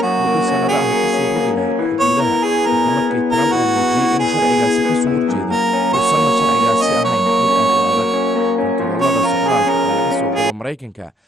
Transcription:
<<
  \new Staff \with { instrumentName = "Harmonica" } { \time 4/4 \key fis \major \tempo 4 = 137 fis'4. gis'2 r8 | r8 cis''8 ais'8 gis'8 ais'4 r8 ais'8 | fis'4. gis'2 r8 | r8 ais'4 cis''2 dis''8 |
cis''2.~ cis''8 r8 | r8 cis''8 ais'8 gis'8 ais'4 r8 gis'8 | }
  \new Staff \with { instrumentName = "Clean electric guitar" } { \time 4/4 \key fis \major <fis, ais cis' fis'>8 ais8 cis'8 fis'8 ais8 cis'8 ais8 cis'8 | e8 b8 e'8 gis'8 b8 e'8 b8 e'8 | e8 b8 e'8 gis'8 b8 e'8 b8 e'8 | fis,8 ais8 cis'8 fis'8 ais8 cis'8 ais8 cis'8 |
fis,8 ais8 cis'8 fis'8 ais8 cis'8 ais8 cis'8 | eis8 cis'8 eis'8 gis'8 cis'8 eis'8 cis'8 eis'8 | }
>>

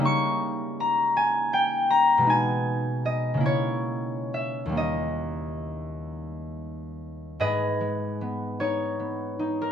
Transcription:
<<
  \new Staff \with { instrumentName = "Harp" } { \time 6/8 \key gis \minor \tempo 4. = 51 << { <cis'' cis'''>4 ais''8 gis''8 g''8 ais''8 | gis''4 dis''8 cis''4 e''8 | dis''2. | dis''4. cis''4~ cis''16 ais'16 | } \\ { r2. | r2. | r2. | <gis' b'>2. | } >> }
  \new Staff \with { instrumentName = "Harp" } { \time 6/8 \key gis \minor << { r2. | r2. | r2. | gis,8 gis8 b8 dis'8 b8 dis'8 | } \\ { <cis g ais dis'>2. | <b, gis b dis'>4. <cis ais e'>4. | <dis, g ais dis'>2.~ | <dis, g ais dis'>2. | } >> }
>>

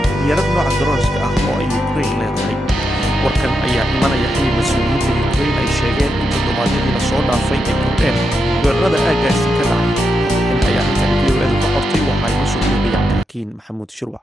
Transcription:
<<
  \new Staff \with { instrumentName = "Analog synth pad" } { \time 4/4 \key c \minor \tempo 4 = 91 << { <b' g''>1 | <bes' g''>1~ | <bes' g''>1 | <bes' bes''>1 |
<b' g''>1 | } \\ { <f' d''>1 | <ees' c''>1~ | <ees' c''>1 | <f' d''>1~ |
<f' d''>1 | } >> }
  \new Staff \with { instrumentName = "Cello" } { \time 4/4 \key c \minor b'2~ b'8 c'8 b8 c'8 | ees'2 f'2 | ees'4 bes4. c'8 bes8 c'8 | d'8 f'8 aes'4 aes'8 f'8 g'4 |
f'2. r4 | }
  \new Staff \with { instrumentName = "Clean electric guitar" } { \clef bass \time 4/4 \key c \minor g,8 g4 g4 d'8 g4 | c,8 g,8 c8 g8 bes8 g8 c8 g8 | c,8 g,8 c8 g8 bes8 g8 c8 g8 | bes,8 f8 bes8 d'8 f'8 d'8 bes8 d'8 |
g,8 d8 g8 b8 d'8 b8 g8 b8 | }
  \new Staff \with { instrumentName = "Distorted electric guitar" } { \clef bass \time 4/4 \key c \minor r1 | <c, g, c g bes ees'>4. <c, g, c g bes ees'>2~ <c, g, c g bes ees'>8 | <c, g, c g bes ees'>4. <c, g, c g bes ees'>2~ <c, g, c g bes ees'>8 | <bes, f bes d' f' bes'>4. <bes, f bes d' f' bes'>2~ <bes, f bes d' f' bes'>8 |
<g, d g b d' g'>4. <g, d g b d' g'>2~ <g, d g b d' g'>8 | }
  \new Staff \with { instrumentName = "Fingered electric bass" } { \clef bass \time 4/4 \key c \minor g,,1 | c,,8 g,,8 c,,8 c,,8 c,,8 c,,8 c,,8 c,,8 | c,,8 c,,8 c,,4 c,,8 c,,8 c,,8 c,,8 | bes,,8 f,,8 bes,,8 bes,,8 bes,,8 bes,,8 bes,,8 bes,,8 |
g,,8 g,,8 g,,4 g,,8 g,,8 g,,8 g,,8 | }
  \new DrumStaff \with { instrumentName = "Drums" } \drummode { \time 4/4 <hh bd>8 hh8 hh8 <hh bd>8 <hh bd sn>8 hh8 hh8 <hh sn>8 | <cymc bd>8 hh8 <hh bd>8 hh8 <hh sn>8 hh8 hh8 hh8 | <hh bd>8 hh8 <hh bd>8 hh8 <hh sn>8 hh8 hh8 hh8 | <hh bd>16 sn16 hh8 <hh bd>8 hh8 <hh sn>8 hh8 hh8 hh8 |
<hh bd>16 sn16 hh8 <hh bd>8 hh8 <hh sn>8 hh8 sn8 toml16 tomfh16 | }
>>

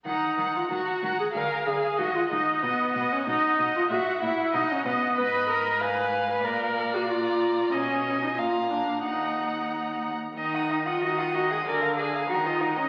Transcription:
<<
  \new Staff \with { instrumentName = "Violin" } { \time 2/4 \key ees \minor \tempo 4 = 94 bes''8 bes''8 bes''8 bes''8 | aes''8 aes''8 ges''8 ges''8 | fis''8 fis''8 fis''8 fis''8 | ges''8 ges''8 fis''8 fis''8 |
ces'''4 aes''4 | f''4 bes''4 | aes''4 bes''4 | bes''4.~ bes''16 r16 |
bes''16 ees'''16 bes''16 ees'''16 bes''16 ees'''16 bes''16 ees'''16 | aes''16 bes''16 aes''16 bes''16 ges''16 bes''16 ges''16 bes''16 | }
  \new Staff \with { instrumentName = "Violin" } { \time 2/4 \key ees \minor ges''8 ges''8 ges''8 ges''8 | f''8 f''8 ees''8 ees''8 | dis''8 dis''8 dis''8 dis''8 | fes''8 fes''8 dis''8 dis''8 |
ees''4 f''4 | d''2 | ees''4 f''4 | ges''4.~ ges''16 r16 |
ees''16 ges''16 ees''16 ges''16 ees''16 ges''16 ees''16 ges''16 | d''16 f''16 d''16 f''16 bes'16 ees''16 bes'16 ees''16 | }
  \new Staff \with { instrumentName = "Viola" } { \time 2/4 \key ees \minor ees'8. f'16 ges'8. aes'16 | bes'8 aes'8 ges'16 f'16 ees'8 | b8. des'16 dis'8. f'16 | ges'8 fes'8 dis'16 des'16 b8 |
ces''8 bes'8 ces''8. ces''16 | bes'8. ges'16 f'4 | des'8. ees'16 f'8 d'8 | ees'4. r8 |
ees4 ees4 | d4 ees4 | }
  \new Staff \with { instrumentName = "Cello" } { \clef bass \time 2/4 \key ees \minor ees8 ees8 ees8 ees8 | d8 d8 ees8 ees8 | b,8 b,8 b,8 b,8 | bes,8 bes,8 b,8 b,8 |
aes,2 | bes,2 | ces4 bes,4 | ees,4. r8 |
ees'8. f'16 ges'16 f'16 ges'16 aes'16 | bes'8 aes'8 ges'16 f'16 ees'16 des'16 | }
>>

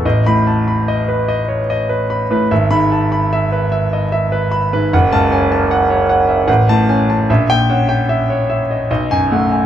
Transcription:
<<
  \new Staff \with { instrumentName = "Grand piano" } { \time 3/4 \key e \major \tempo 4 = 74 << { r16 b''8 r2 r16 | r16 b''8 r2 r16 | r16 a''8 r4. a''8 r16 | r16 g''8 r4. gis''8 r16 | } \\ { dis''8 a''16 b''16 dis''16 b'16 dis''16 cis''16 dis''16 b'16 b''16 b'16 | e''8 a''16 b''16 e''16 b'16 e''16 dis''16 e''16 b'16 b''16 b'16 | fis''8 gis''16 a''16 fis''16 cis''16 fis''16 e''16 fis''8 gis''16 a''16 | e''8 fis''16 g''16 e''16 cis''16 e''16 dis''16 dis''8 fis''16 gis''16 | } >> }
  \new Staff \with { instrumentName = "Grand piano" } { \clef bass \time 3/4 \key e \major a,,16 a,8 r2 a,16 | gis,,16 gis,8 r2 gis,16 | fis,,16 cis,16 cis'8 r4 a,,16 a,16 cis'8 | ais,,16 ais,16 cis'8 r4 b,,16 fis,16 a8 | }
>>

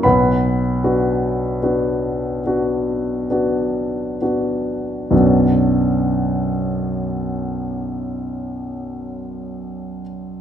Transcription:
\new Staff \with { instrumentName = "Grand piano" } { \time 3/4 \key b \minor \tempo 4 = 34 << { <b' fis'' b''>2~ <b' fis'' b''>8 r8 | <b,, fis, fis b d' fis'>2. | } \\ { b,,8 <b d' fis'>8 <b d' fis'>8 <b d' fis'>8 <b d' fis'>8 <b d' fis'>8 | r2. | } >> }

